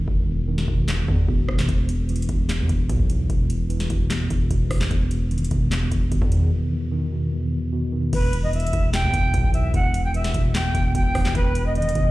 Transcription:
Already playing: E2 B2 D#3
0.08 E1 E2, kick
0.28 E2
0.47 D#3
0.58 snare
0.68 E1 B2, kick
0.88 E2, snare, clap
1.08 E2, kick
1.28 E1 B2, kick
1.48 E1 D#3, kick, cross-stick
1.59 snare, clap
1.69 E1 E2, kick, closed hi-hat
1.89 E2, closed hi-hat
2.09 E3, closed hi-hat
2.16 closed hi-hat
2.22 closed hi-hat
2.29 E1 B2, kick, closed hi-hat
2.49 E2, snare, clap, closed hi-hat
2.59 E2
2.69 E1 E2, kick, closed hi-hat
2.89 B1 B2, kick, closed hi-hat
3.00 kick
3.09 E3, closed hi-hat
3.30 E1 E2, kick, closed hi-hat
3.50 E2, closed hi-hat
3.70 E3, closed hi-hat
3.80 snare, closed hi-hat
3.90 E1 B2, kick, closed hi-hat
4.10 E2, snare, clap, closed hi-hat
4.30 E1 E2, kick, closed hi-hat
4.51 E1 B2, kick, closed hi-hat
4.71 E1 E3, kick, cross-stick, open hi-hat
4.81 snare, clap
4.91 E1 E2, kick, closed hi-hat
5.11 E2, closed hi-hat
5.31 D#3, closed hi-hat
5.38 closed hi-hat
5.45 closed hi-hat
5.51 E1 B2, kick, closed hi-hat
5.71 E2, snare, clap, closed hi-hat
5.91 E1 E2, kick, closed hi-hat
6.11 E1 B2, kick, closed hi-hat
6.22 E2, kick
6.32 D#3, closed hi-hat
6.52 E2
6.72 E2
6.91 D#3
7.13 B2
7.33 E2
7.53 E2
7.72 B2
7.93 D#3
8.13 E1 E2 B4, kick, closed hi-hat, crash
8.33 E2, closed hi-hat
8.43 D#5
8.53 E3 E5, closed hi-hat
8.60 closed hi-hat
8.67 closed hi-hat
8.73 E1 B2, kick, closed hi-hat
8.93 E2 G5, snare, clap, closed hi-hat
9.04 E2
9.13 E1 E2, kick, closed hi-hat
9.34 B1 B2, kick, closed hi-hat
9.44 kick
9.53 E3 E5, closed hi-hat
9.74 E1 E2 F#5, kick, closed hi-hat
9.94 E2, closed hi-hat
10.04 G5
10.14 E3 E5, closed hi-hat
10.24 snare, closed hi-hat
10.34 E1 B2, kick, closed hi-hat
10.54 E2 G5, snare, clap, closed hi-hat
10.75 E1 E2, kick, closed hi-hat
10.95 E1 B2 G5, kick, closed hi-hat
11.15 E1 E3, kick, cross-stick, open hi-hat
11.25 snare, clap
11.35 E1 E2 B4, kick, closed hi-hat
11.55 E2, closed hi-hat
11.66 D#5
11.75 D#3 D#5, closed hi-hat
11.82 closed hi-hat
11.89 closed hi-hat
11.95 E1 B2, kick, closed hi-hat

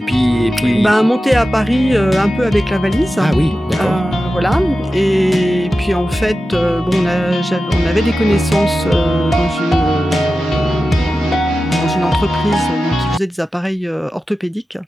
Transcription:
Already playing: G#3 B3 D#4
0.12 G#1 F#4
0.52 D#4
0.92 F#4
1.32 C#2 C#3 F#3 D#4, kick, closed hi-hat
1.72 C#4
1.92 C#2
2.12 D#4, snare, closed hi-hat
2.52 C#2 F4, kick
2.92 D#4, kick, closed hi-hat
3.32 D#2 F#4, kick
3.72 D#4, snare, closed hi-hat
4.12 B1 F4
4.52 C#2 D#4, kick, closed hi-hat
4.93 C#4
5.32 D#4, snare, closed hi-hat
5.72 C#2 F4, kick
6.12 D#4, kick, closed hi-hat
6.52 A#1 F#4
6.92 D#4, snare, closed hi-hat
7.32 F4
7.70 D#2 D#3 A#3 C#4 D#4 F#4, kick, ride
7.75 A#4 D#5
8.12 C#4
8.32 D#2
8.52 D#4 D#5 A#5, snare, ride, tambourine
8.92 D#2 F4, kick
9.31 C#4 D#4 F#4 A#4 D#5 F5 C#6, kick, ride
9.57 F6
9.72 F2 F#4 F#5, kick
10.11 C#4 D#4 F#4 A#4 D#5, snare, ride, tambourine
10.15 D#5
10.52 C#2 F#4
10.92 D#2 D#3 B3 C#4 D#4 F#4 B4 D#5 A#5, kick, ride
11.32 C#4 F#5
11.72 D#4, snare, ride, tambourine
12.11 D#2 F4 F#4 B4 D#5 A#5, kick
12.15 D#4
12.52 D#4 F#4 B4 D#5 G#5, ride
12.92 B1 F#4

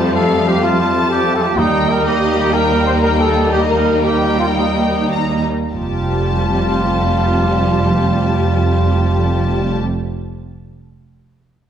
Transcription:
Already playing: F2 F3 G3 A3 C4 C5 A5
0.14 A4 F5
0.47 G4
0.62 F4 A5
0.79 F4
1.10 G4
1.35 A4
1.42 G4
1.58 D#2 G3 A#3 D#4 G5
1.90 A#4
2.05 G4 D#5
2.39 G4
2.53 A#4 G5
2.86 C5
3.03 A#4 G5
3.19 A4
3.52 G4 D#5
3.69 A#4
4.03 G4 G5
4.38 F4
4.56 D#4
4.75 D#4
5.13 A#5
5.72 F1 F2 G3 F4 G4 A5

